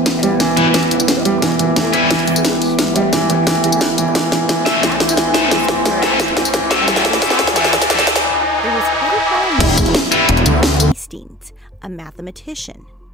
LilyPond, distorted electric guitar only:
\new Staff \with { instrumentName = "Distorted electric guitar" } { \time 4/4 \key e \minor \tempo 4 = 176 r4. <g e' b'>8 r2 | r4. <g e' b'>8 r2 | r1 | r4. <c' a' e''>8 r4. <c' a' e''>8 |
r4. <c' a' e''>8 r4. <c' a' e''>8 | <c' a' e''>8 r8 <c' a' e''>8 r8 <c' a' e''>8 r8 <c' a' e''>8 r8 | r1 | r4. <g e' b'>8 r2 | }